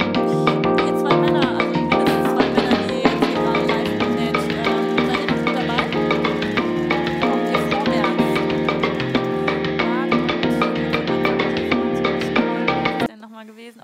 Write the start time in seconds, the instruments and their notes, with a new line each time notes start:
Already playing: tine electric piano F3 A#3 D#4 A#4
0.00 fingered electric bass G2, kick, cross-stick, closed hi-hat
0.14 tine electric piano F3 A#3 D#4 G4, kick, closed hi-hat, high conga
0.32 fingered electric bass D#3
0.47 cross-stick, closed hi-hat
0.64 fingered electric bass A#1, tine electric piano F3 A#3 D#4 G4, kick
0.78 kick, cross-stick, closed hi-hat, muted conga
1.10 fingered electric bass D#3, tine electric piano F3 A#3 D#4 F4, cross-stick, closed hi-hat
1.28 kick
1.42 fingered electric bass A#1, kick, closed hi-hat, muted conga, high conga, low conga
1.59 muted fingered electric bass stroke, cross-stick, closed hi-hat
1.74 fingered electric bass D#2, tine electric piano A#5, closed hi-hat, high conga, low conga
1.91 tine electric piano F3 A#3 D#4 G4 G5, kick, cross-stick
2.06 fingered electric bass D#2, tine electric piano G5, kick, snare, muted conga
2.25 high tom
2.39 fingered electric bass C#2, tine electric piano D#5, snare, muted conga
2.57 snare
2.70 fingered electric bass G2, tine electric piano D#5, kick, snare, high conga
2.89 tine electric piano C5, kick
3.03 fingered electric bass D#2, tine electric piano F3 A#3 D#4 F4, snare
3.22 snare
3.34 fingered electric bass D#2, tine electric piano F3 A#3 D#4 G#4, kick, ride, muted conga
3.55 cross-stick
3.69 cross-stick, ride
3.85 fingered electric bass G#2, kick, ride
3.99 tine electric piano F3 A#3 D#4 G#4, kick, cross-stick, ride, high conga
4.18 fingered electric bass D#2
4.34 cross-stick, ride
4.50 fingered electric bass D#2, kick, ride
4.64 tine electric piano F3 A#3 D#4 G4, kick, cross-stick, ride, muted conga
4.83 muted fingered electric bass stroke
4.96 fingered electric bass D#2, cross-stick, ride, muted conga, high conga
5.14 kick, cross-stick, ride
5.28 fingered electric bass D#2, tine electric piano F3 A#3 D#4 A#4, kick, ride, high conga
5.47 cross-stick
5.60 fingered electric bass D#2, ride
5.78 kick, cross-stick, ride
5.92 fingered electric bass D#2, tine electric piano F3 A#3 D#4 G#4, kick, ride, muted conga
6.11 cross-stick
6.24 cross-stick, ride
6.42 fingered electric bass G#2, kick, ride
6.57 tine electric piano F3 A#3 D#4 F4, kick, cross-stick, ride, high conga
6.75 fingered electric bass D#2
6.90 tine electric piano G#5, cross-stick, ride
7.06 fingered electric bass D#2, kick, ride
7.21 tine electric piano F3 A#3 D#4 G#4 F5, kick, cross-stick, ride, muted conga, high conga
7.41 muted fingered electric bass stroke
7.54 fingered electric bass D#2, tine electric piano D#5, cross-stick, ride, muted conga
7.71 kick, cross-stick, ride
7.85 fingered electric bass D#2, tine electric piano F3 A#3 D#4 F4 C5, kick, ride, high conga
8.04 cross-stick
8.17 fingered electric bass D#2, tine electric piano F3 A#3 D#4 G4, ride, muted conga, high conga
8.36 kick, cross-stick, ride
8.50 fingered electric bass D#2, kick, ride, muted conga
8.69 cross-stick
8.83 cross-stick, ride
9.00 fingered electric bass C3, kick, ride
9.14 tine electric piano F3 A#3 D#4 G4, kick, cross-stick, ride, high conga
9.33 fingered electric bass D#2
9.47 cross-stick, ride
9.65 fingered electric bass D#2, kick, ride
9.79 tine electric piano F3 A#3 D#4 F4, kick, cross-stick, ride, muted conga
9.97 muted fingered electric bass stroke
10.11 fingered electric bass D#2, cross-stick, ride, muted conga, high conga
10.29 kick, cross-stick, ride
10.43 fingered electric bass D#2, tine electric piano F3 A#3 D#4 A#4, kick, ride, high conga
10.62 cross-stick
10.75 fingered electric bass D#2, ride, muted conga
10.93 kick, cross-stick, ride
11.07 fingered electric bass C#2, tine electric piano F3 A#3 D#4 G4, kick, ride, muted conga
11.25 cross-stick
11.39 cross-stick, ride
11.57 fingered electric bass F2, kick, ride
11.71 tine electric piano F3 A#3 D#4 G4, kick, cross-stick, ride, high conga
11.91 fingered electric bass C#2
12.04 cross-stick, ride
12.21 fingered electric bass C#2, kick, ride
12.35 tine electric piano F3 A#3 D#4 A#4, kick, cross-stick, ride, muted conga, high conga
12.54 muted fingered electric bass stroke
12.68 fingered electric bass C#2, tine electric piano G5, cross-stick, ride, muted conga
12.85 kick, cross-stick, ride
13.00 fingered electric bass C#2, tine electric piano F3 A#3 D#4 A#4 F5, kick, ride, high conga